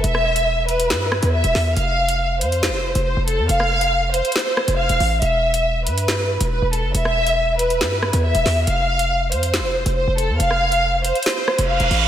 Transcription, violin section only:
0.04 E5
0.68 B4
1.34 E5
1.76 F5
2.42 C5
3.06 C5
3.28 A4
3.49 F5
4.14 C5
4.78 F5
5.22 E5
5.86 B4
6.52 B4
6.73 A4
6.95 E5
7.59 B4
8.24 E5
8.67 F5
9.33 C5
9.96 C5
10.18 A4
10.40 F5
11.05 C5
11.69 F5

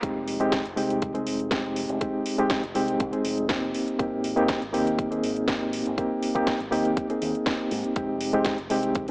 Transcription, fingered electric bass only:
0.03 F1
0.65 F1
0.77 C2
1.27 F1
1.89 F1
2.64 F1
2.75 C2
3.00 C2
3.25 F1
3.99 G#1
4.62 G#1
4.74 D#2
5.23 G#1
5.86 G#1
6.60 G#1
6.72 D#2
7.22 D#2
7.71 G#2
7.96 F1
8.59 F1
8.70 C2

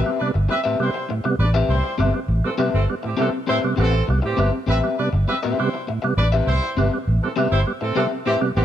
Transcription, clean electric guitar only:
Already playing: B3 A#4 D#5
0.01 C4 G4 B4 E5
0.34 muted clean electric guitar stroke
0.49 muted clean electric guitar stroke
0.64 C4 G4 B4 E5
0.79 muted clean electric guitar stroke
0.94 muted clean electric guitar stroke
1.09 muted clean electric guitar stroke
1.24 muted clean electric guitar stroke
1.54 C4 G4 B4 E5
1.84 muted clean electric guitar stroke
1.98 C4 G4 B4 E5
2.13 muted clean electric guitar stroke
2.58 C4 G4 B4 E5
3.03 muted clean electric guitar stroke
3.17 C4 G4 B4 E5
3.32 muted clean electric guitar stroke
3.47 C4 G4 B4 E5
3.63 muted clean electric guitar stroke
3.76 C4 G4 B4 F#5
3.92 muted clean electric guitar stroke
4.08 muted clean electric guitar stroke
4.22 muted clean electric guitar stroke
4.37 C4 G4 B4 E5
4.52 muted clean electric guitar stroke
4.67 C4 G4 B4 E5
5.13 muted clean electric guitar stroke
5.28 muted clean electric guitar stroke
5.43 C4 G4 B4 E5
5.59 muted clean electric guitar stroke
5.74 muted clean electric guitar stroke
5.88 muted clean electric guitar stroke
6.02 muted clean electric guitar stroke
6.32 C4 G4 B4 E5
6.63 muted clean electric guitar stroke
6.77 C4 G4 B4 E5
6.92 muted clean electric guitar stroke
7.36 C4 G4 B4 E5
7.81 muted clean electric guitar stroke
7.95 C4 G4 B4 E5
8.11 muted clean electric guitar stroke
8.26 C4 G4 B4 E5
8.41 muted clean electric guitar stroke
8.57 C4 G4 B4 F#5

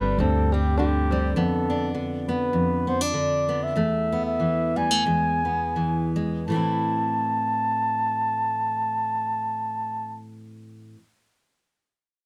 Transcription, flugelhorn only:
Already playing: B4
0.20 A4
0.53 G4
0.78 G4
1.37 A4
2.29 B4
2.88 C5
3.02 D5
3.63 E5
4.26 E5
4.77 G#5
6.47 A5

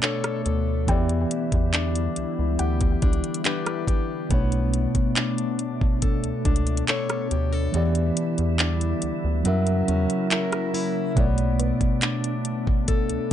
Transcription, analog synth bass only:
0.46 D2
0.88 E2
1.53 E2
2.17 C#2
2.39 C#2
2.60 D2
3.03 C#2
4.31 B1
6.24 C#2
6.46 C#2
7.32 D2
7.74 E2
8.39 E2
9.03 D2
9.24 D2
9.46 F#2
9.89 E2
11.17 B1
13.10 C#2

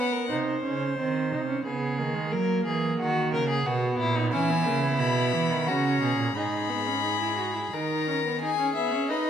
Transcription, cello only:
0.30 C3
0.64 C#3
0.98 D#3
1.32 C3
1.65 C#3
1.99 D#3
2.33 F#3
2.66 E3
3.00 D#3
3.33 C#3
3.66 B2
3.99 A#2
4.33 E3
4.66 C#3
4.99 B2
5.33 E3
5.50 D#3
5.67 C#3
6.01 B2
6.18 A#2
6.35 G#2
7.72 D#3

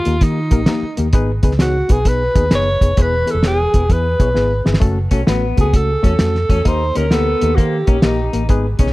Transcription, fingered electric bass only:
0.06 D#2
0.22 D#3
0.52 A#1
0.83 muted fingered electric bass stroke
0.98 D#2
1.13 G#1
1.43 C#2
1.90 B1
2.36 D#2
2.50 F#1
2.82 F1
2.97 E1
3.34 E1
3.74 E1
3.90 E2
4.20 B1
4.36 G#1
4.66 G1
4.82 F#1
5.11 B1
5.28 A1
5.58 C#2
6.04 E2
6.20 F2
6.50 E2
6.66 D#2
6.97 D2
7.42 D#2
7.58 D#3
7.88 A#1
8.03 A#1
8.33 A1
8.50 G#1
8.79 B1

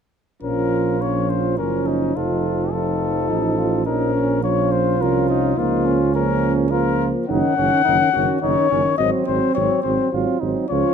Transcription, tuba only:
0.43 A#1
1.59 F#1
2.15 F1
3.30 A1
3.87 A#1
5.01 C2
5.57 C#2
7.29 F#1
7.58 F#1
7.87 F#1
8.15 F#1
8.43 F#1
8.70 F#1
8.99 G#1
9.28 G#1
9.56 G#1
9.85 G#1
10.13 G#1
10.42 G#1
10.70 C#2

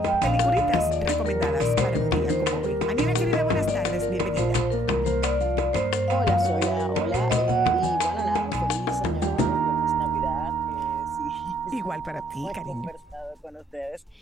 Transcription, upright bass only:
Already playing: F2
0.22 A#1
0.57 D2
0.74 D#2
1.59 A#1
2.11 D#2
2.98 A#1
3.50 G1
4.36 A#1
4.88 C2
5.74 G2
6.27 F#2
7.13 A#2
7.65 E2
8.52 B1
9.04 D#2
9.39 D#2

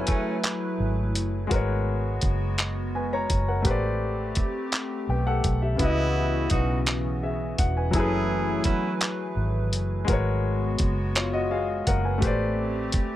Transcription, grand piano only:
Already playing: F#3 E4 G#4 A4 B4
1.47 G#3 F#4
1.51 A#4 B4
1.56 C#5
2.95 B4 G#5
3.13 C#5 A#5
3.48 A#4 F#5
3.62 A3 G4
3.66 B4 C5
3.70 D5
5.10 B4 G5
5.27 A4 F#5
5.62 G4 E5
5.76 C#3 B3
5.80 E4 F#4
5.85 D#5
7.23 G#4 E5
7.59 F#5
7.77 B4 G#5
7.91 F#3 E4
7.95 G#4 A4
7.99 B4
10.05 G#3 F#4
10.09 A#4 B4 C#5
11.16 F4 C#5
11.33 F#4 D#5
11.51 G#4 F5
11.87 A#4 F#5
12.05 B4 G#5
12.18 A3 G4
12.23 B4 C5
12.27 D5

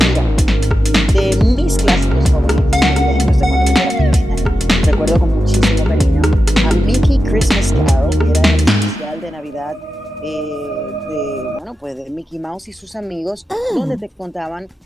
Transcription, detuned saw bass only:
Already playing: B1
0.24 G#1
1.18 G#1
1.41 F#1
2.11 C#2
3.99 C#2
4.22 E1
4.92 G#1
5.86 D#2
6.33 G#1
6.80 F#1
7.74 D#2
8.68 G#2

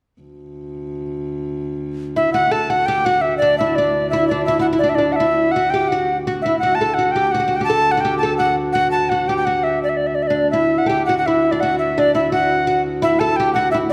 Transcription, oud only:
2.16 E4
2.34 F#4
2.51 A4
2.70 F#4
2.88 G4
3.06 F#4
3.42 D4
3.61 E4
3.78 D4
4.13 E4
4.31 D4
4.48 E4
4.59 E4
4.73 E4
4.84 D4
4.98 D4
5.20 E4
5.56 F#4
5.74 G4
5.92 F#4
6.27 F#4
6.46 E4
6.63 F#4
6.81 A4
6.99 F#4
7.16 G4
7.35 F#4
7.40 F#4
7.48 F#4
7.61 G4
7.70 A4
7.97 F#4
8.05 G4
8.23 A4
8.40 F#4
8.75 F#4
9.11 F#4
9.29 G4
9.47 F#4
10.30 D4
10.53 E4
10.86 G4 A4
11.09 F#4
11.28 E4
11.52 D4
11.63 F#4
11.98 D4
12.15 E4
12.32 F#4
12.67 F#4
13.02 E4
13.21 A4
13.40 G4
13.56 F#4
13.74 E4

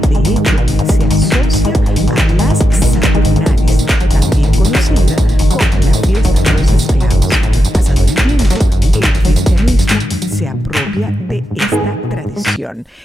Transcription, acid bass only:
0.03 G#2
0.15 G#3
0.25 G#2
0.36 G#2
0.46 G#3
0.58 B2
0.68 C#3
0.79 G#2
0.89 G#3
1.00 G#2
1.10 G#2
1.22 G#3
1.32 B2
1.43 C#3
1.53 G#2
1.65 G#3
1.75 G#2
1.86 G#2
1.96 G#3
2.07 B2
2.18 C#3
2.29 G#2
2.39 G#3
2.50 G#2
2.61 G#2
2.72 G#3
2.82 B2
2.93 C#3
3.03 G#2
3.15 G#3
3.25 G#2
3.36 G#2
3.46 F#2
3.58 F#3
3.68 A2
3.79 B2
3.89 F#2
4.00 F#3
4.11 F#2
4.22 F#2
4.32 F#3
4.43 A2
4.53 B2
4.65 F#2
4.75 F#3
4.86 F#2
4.96 F#2
5.08 F#3
5.18 A2
5.29 B2
5.39 F#2
5.51 F#3
5.61 F#2
5.72 F#2
5.82 F#3
5.93 A2
6.03 B2
6.15 F#2
6.25 F#3
6.36 F#2
6.46 F#2
6.58 F#3
6.68 A2
6.79 B2
6.89 F#2
7.00 F#3
7.11 F#2
7.22 F#2
7.32 F#3
7.43 A2
7.53 B2
7.65 F#2
7.75 F#3
7.86 F#2
7.96 F#2
8.08 F#3
8.18 A2
8.29 B2
8.39 F#2
8.51 F#3
8.61 F#2
8.72 F#2
8.82 F#3
8.93 A2
9.03 B2
9.15 F#2
9.25 F#3
9.36 F#2
9.46 F#2
9.58 F#3
9.68 F#2
9.79 F#2
9.89 G#2
10.00 C#3
10.11 F#2
10.22 F#3
10.32 G#2
10.43 G#3
10.53 B2
10.65 C#3
10.75 G#2
10.86 G#3
10.96 G#2
11.08 G#2
11.18 G#3
11.29 B2
11.39 C#3
11.50 G#2
11.61 G#3
11.72 G#2
11.82 G#2
11.93 G#3
12.03 B2
12.15 C#3
12.25 G#2
12.36 G#3
12.46 G#2

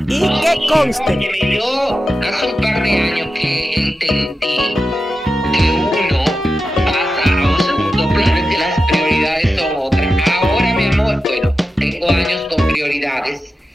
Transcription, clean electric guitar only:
1.07 F#4 B4 D#5
1.41 F#4 B4 D#5
2.07 F#4 B4 D#5
2.42 F#4 B4 D#5
2.75 F#4 B4 F5
4.09 F#4 B4 D#5
4.42 F#4 B4 D#5
4.76 F#4 B4 D#5
4.91 F#4 B4 F5
5.92 F4 G4 C#5
6.76 F4 G4 C#5
6.92 F4 G4 C#5
7.58 F4 G4 C#5
8.92 F4 G4 D#5
10.42 F4 G4 C#5
10.76 F4 G4 C#5
11.25 F#4 B4 D#5
12.09 F#4 B4 D#5
12.24 F#4 B4 D#5

